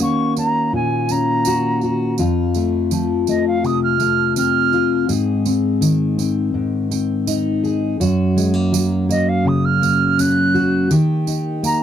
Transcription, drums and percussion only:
0.00 tambourine
0.37 tambourine
1.09 tambourine
1.45 tambourine
1.81 tambourine
2.18 tambourine
2.54 tambourine
2.91 tambourine
3.27 tambourine
3.64 tambourine
4.00 tambourine
4.36 tambourine
4.73 tambourine
5.09 tambourine
5.45 tambourine
5.82 tambourine
6.19 tambourine
6.91 tambourine
7.27 tambourine
7.65 tambourine
8.01 tambourine
8.38 tambourine
8.74 tambourine
9.11 tambourine
9.83 tambourine
10.19 tambourine
10.55 tambourine
10.91 tambourine
11.27 tambourine
11.64 tambourine

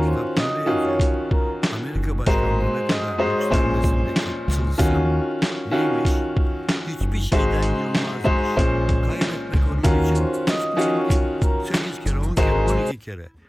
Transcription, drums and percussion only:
0.37 snare, closed hi-hat
1.00 kick, closed hi-hat
1.31 kick
1.63 snare, closed hi-hat
2.26 kick, closed hi-hat
2.89 snare, closed hi-hat
3.52 kick, closed hi-hat
3.84 kick
4.16 snare, closed hi-hat
4.48 snare
4.79 kick, closed hi-hat
5.42 snare, closed hi-hat
6.05 kick, closed hi-hat
6.37 kick
6.69 snare, closed hi-hat
7.32 kick, closed hi-hat
7.62 closed hi-hat
7.95 snare, closed hi-hat
8.27 kick
8.57 kick, closed hi-hat
8.89 kick, closed hi-hat
9.21 snare, closed hi-hat
9.53 kick, snare
9.84 kick, closed hi-hat, shaker
10.15 shaker
10.34 shaker
10.47 snare, closed hi-hat, shaker
10.79 shaker
10.81 shaker
11.10 kick, closed hi-hat, shaker
11.42 kick, shaker
11.74 snare, closed hi-hat, shaker
12.06 shaker
12.23 shaker
12.37 kick, closed hi-hat, shaker
12.68 shaker
12.86 shaker

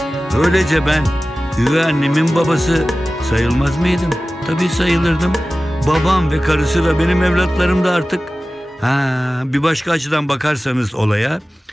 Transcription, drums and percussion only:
0.00 closed hi-hat, cabasa
0.13 darbuka ka, darbuka dum
0.30 cabasa
0.44 cross-stick, closed hi-hat, cabasa
0.61 closed hi-hat, cabasa
0.91 darbuka dum, cabasa
1.05 kick, closed hi-hat, cabasa
1.22 closed hi-hat, cabasa
1.52 kick, closed hi-hat, darbuka ka, darbuka tek, cabasa
1.67 cross-stick, closed hi-hat, cabasa
1.83 closed hi-hat, cabasa
2.13 darbuka tek, cabasa
2.27 closed hi-hat, cabasa
2.44 closed hi-hat, darbuka dum, cabasa
2.58 kick
2.74 darbuka dum, cabasa
2.89 cross-stick, closed hi-hat, cabasa
3.06 closed hi-hat, cabasa
3.20 darbuka ka
3.36 darbuka ka, cabasa
3.50 kick, closed hi-hat, cabasa
3.67 closed hi-hat, cabasa
3.97 kick, closed hi-hat, darbuka ka, darbuka tek, cabasa
4.12 cross-stick, closed hi-hat, cabasa
4.28 closed hi-hat, cabasa
4.41 darbuka tek, darbuka dum
4.58 closed hi-hat, darbuka tek, cabasa
4.73 kick, closed hi-hat, cabasa
4.89 cross-stick, closed hi-hat, darbuka ka, cabasa
5.03 kick, darbuka ka, darbuka dum
5.21 cabasa
5.34 cross-stick, closed hi-hat, cabasa
5.51 closed hi-hat, cabasa
5.81 darbuka dum, cabasa
5.95 snare, clap

